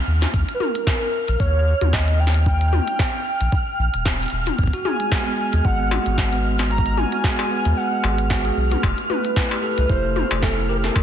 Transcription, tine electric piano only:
4.59 4.71 B3 medium
4.73 4.79 F#4 medium
4.85 4.99 G#4 loud
5.00 5.10 G#3 medium
5.12 5.26 B3 loud
5.27 5.38 G#3 medium
5.53 5.59 G#3 medium
5.65 5.72 G#3 medium
5.80 5.90 B3 medium
5.91 5.99 F#4 medium
6.06 6.17 G#4 loud
6.18 6.30 G#3 medium
6.33 6.44 B3 loud
6.44 6.59 G#3 medium
6.71 6.79 G#3 medium
6.86 6.92 G#3 medium
6.97 7.10 B3 medium
7.12 7.18 F#4 loud
7.24 7.38 G#4 loud
7.39 7.49 G#3 medium
7.51 7.65 B3 loud
7.65 7.77 G#3 medium
7.92 7.98 G#3 medium
8.04 8.11 G#3 medium
8.19 8.28 B3 medium
8.30 8.38 F#4 loud
8.45 8.56 G#4 loud
8.57 8.69 G#3 medium
8.72 8.83 B3 loud
8.83 8.97 A3 medium
9.10 9.17 A3 medium
9.25 9.31 A3 medium
9.36 9.49 E4 medium
9.51 9.57 G4 loud
9.63 9.77 A4 loud
9.78 9.88 A3 medium
9.89 10.04 E4 loud
10.04 10.15 A3 medium
10.31 10.37 A3 medium
10.43 10.50 A3 medium
10.57 10.67 E4 medium
10.69 10.77 G4 loud
10.84 10.95 A4 loud
10.96 11.03 A#3 medium

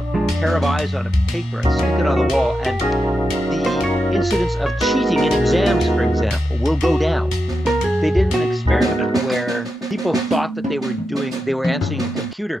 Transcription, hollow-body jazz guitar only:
0.14 0.28 F3 medium
0.14 0.28 G#3 medium
0.14 0.28 D4 medium
1.83 2.15 C#4 medium
2.16 2.31 F#4 medium
2.34 2.65 A#4 medium
2.66 2.80 G4 medium
2.84 3.63 G#4 medium
3.66 3.81 C5 medium
3.83 4.16 C#5 medium
4.15 4.30 F4 medium
4.33 4.65 A#4 medium
4.66 4.81 C#5 medium
4.83 5.15 B4 medium
5.16 5.31 A#4 medium
5.33 5.66 G#4 medium
5.67 6.13 F4 medium
6.84 7.63 F#4 medium
7.67 7.82 A#4 loud
7.84 8.30 G#4 medium
8.34 8.54 F#4 medium

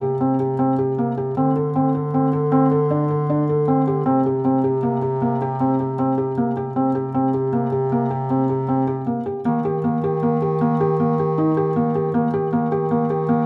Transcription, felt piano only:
0.01 0.14 G4 medium
0.21 0.34 C4 medium
0.40 0.53 G4 medium
0.59 0.72 C4 medium
0.79 0.91 G4 medium
0.98 1.11 A#3 medium
1.17 1.30 G4 medium
1.37 1.50 C4 medium
1.56 1.69 A4 medium
1.76 1.88 C4 medium
1.95 2.07 A4 medium
2.14 2.27 C4 medium
2.33 2.46 A4 medium
2.52 2.65 C4 medium
2.71 2.84 A4 medium
2.91 3.04 D4 medium
3.10 3.23 A4 medium
3.30 3.42 D4 medium
3.49 3.62 A4 medium
3.68 3.81 C4 medium
3.88 4.00 G4 medium
4.06 4.19 C4 medium
4.26 4.39 G4 medium
4.45 4.58 C4 medium
4.64 4.77 G4 medium
4.83 4.96 A#3 medium
5.02 5.15 G4 medium
5.22 5.35 A#3 medium
5.42 5.54 G4 medium
5.60 5.73 C4 medium
5.80 5.93 G4 medium
5.99 6.12 C4 medium
6.18 6.31 G4 medium
6.37 6.50 A#3 medium
6.57 6.70 G4 medium
6.76 6.89 C4 medium
6.95 7.08 G4 medium
7.14 7.27 C4 medium
7.34 7.47 G4 medium
7.53 7.66 A#3 medium
7.72 7.85 G4 medium
7.92 8.05 A#3 medium
8.11 8.24 G4 medium
8.30 8.43 C4 medium
8.49 8.62 G4 medium
8.68 8.81 C4 medium
8.87 9.01 G4 medium
9.06 9.20 A#3 medium
9.26 9.39 G4 medium
9.45 9.58 A#3 medium
9.65 9.78 G4 medium
9.84 9.97 A#3 medium
10.04 10.16 G4 medium
10.23 10.36 A#3 medium
10.42 10.55 G4 medium
10.61 10.74 A#3 medium
10.80 10.93 G4 medium
11.00 11.13 A#3 medium
11.20 11.32 G4 medium
11.38 11.51 D#4 medium
11.57 11.70 G4 medium
11.76 11.89 A#3 medium
11.95 12.08 G4 medium
12.14 12.27 A#3 medium
12.34 12.47 G4 medium
12.53 12.66 A#3 medium
12.72 12.85 G4 medium
12.91 13.04 A#3 medium
13.10 13.23 G4 medium
13.29 13.42 A#3 medium

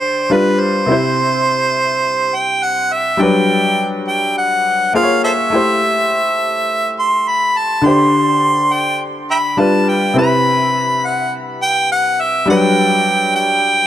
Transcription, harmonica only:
0.00 0.34 C5 medium
0.33 0.62 B4 medium
0.61 2.37 C5 medium
2.36 2.65 G5 medium
2.64 2.95 F#5 medium
2.93 3.23 E5 medium
3.21 3.91 G5 loud
4.08 4.35 G5 medium
4.38 4.91 F#5 medium
4.96 5.22 F5 medium
5.24 5.31 A4 medium
5.24 5.32 C5 medium
5.24 6.94 E5 loud
6.99 7.30 C6 medium
7.28 7.59 B5 medium
7.58 7.87 A5 medium
7.86 8.75 C6 loud
8.73 9.01 G5 medium
9.31 9.38 E5 medium
9.31 9.38 G5 medium
9.31 9.60 B5 loud
9.59 9.90 A5 loud
9.89 10.17 G5 medium
10.18 11.08 B5 loud
11.07 11.34 F#5 medium
11.62 11.89 G5 loud
11.92 12.23 F#5 loud
12.21 12.49 E5 medium
12.50 13.32 G5 loud
13.36 13.86 G5 loud

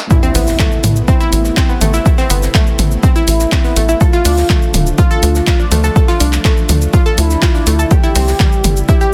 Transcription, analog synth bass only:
0.35 0.53 A1 loud
0.84 1.02 A2 medium
1.32 1.51 A1 loud
1.81 2.00 A1 loud
2.30 2.49 G1 loud
2.79 2.97 A1 medium
3.28 3.46 A1 medium
3.76 3.95 A1 loud
4.25 4.44 D2 loud
4.74 4.92 D1 loud
5.23 5.41 D2 loud
5.72 5.90 D2 loud
6.20 6.39 C2 loud
6.69 6.88 D2 medium
7.18 7.36 D2 loud
7.67 7.85 D2 medium
8.15 8.34 C2 loud
8.64 8.83 G1 medium

